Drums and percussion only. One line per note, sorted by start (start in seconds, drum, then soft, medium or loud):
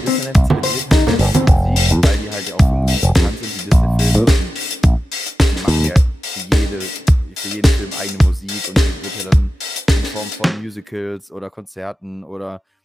0.06 open hi-hat medium
0.22 closed hi-hat medium
0.35 kick loud
0.35 closed hi-hat medium
0.50 high conga medium
0.63 open hi-hat loud
0.79 closed hi-hat medium
0.91 kick loud
0.91 snare loud
0.91 closed hi-hat medium
0.91 high conga medium
1.07 snare soft
1.07 low conga medium
1.19 open hi-hat medium
1.34 closed hi-hat medium
1.34 high conga medium
1.47 kick loud
1.47 closed hi-hat medium
1.76 open hi-hat loud
1.90 closed hi-hat medium
2.03 kick loud
2.03 snare loud
2.03 closed hi-hat medium
2.32 open hi-hat medium
2.47 closed hi-hat medium
2.59 kick loud
2.59 closed hi-hat medium
2.88 open hi-hat loud
3.03 closed hi-hat medium
3.15 kick loud
3.15 snare loud
3.15 closed hi-hat medium
3.43 open hi-hat medium
3.59 closed hi-hat medium
3.71 kick loud
3.71 closed hi-hat medium
3.99 open hi-hat loud
4.14 closed hi-hat medium
4.27 kick loud
4.27 snare loud
4.27 closed hi-hat medium
4.56 open hi-hat medium
4.71 closed hi-hat medium
4.83 kick loud
4.83 closed hi-hat medium
5.12 open hi-hat loud
5.26 closed hi-hat medium
5.40 kick loud
5.40 snare loud
5.40 closed hi-hat medium
5.56 snare soft
5.68 open hi-hat medium
5.84 closed hi-hat medium
5.96 kick loud
5.96 closed hi-hat medium
6.23 open hi-hat medium
6.40 closed hi-hat medium
6.52 kick loud
6.52 snare loud
6.52 closed hi-hat medium
6.80 open hi-hat medium
6.96 closed hi-hat medium
7.07 kick loud
7.07 closed hi-hat medium
7.36 open hi-hat medium
7.51 closed hi-hat medium
7.64 kick loud
7.64 snare medium
7.64 closed hi-hat medium
7.91 open hi-hat medium
8.09 closed hi-hat medium
8.20 kick loud
8.20 closed hi-hat medium
8.49 open hi-hat medium
8.64 closed hi-hat medium
8.76 kick loud
8.76 snare loud
8.76 closed hi-hat medium
9.04 open hi-hat medium
9.20 closed hi-hat medium
9.32 kick loud
9.32 closed hi-hat medium
9.60 open hi-hat medium
9.76 closed hi-hat medium
9.88 kick loud
9.88 snare loud
9.88 closed hi-hat medium
10.04 snare soft
10.16 open hi-hat medium
10.32 closed hi-hat medium
10.44 snare medium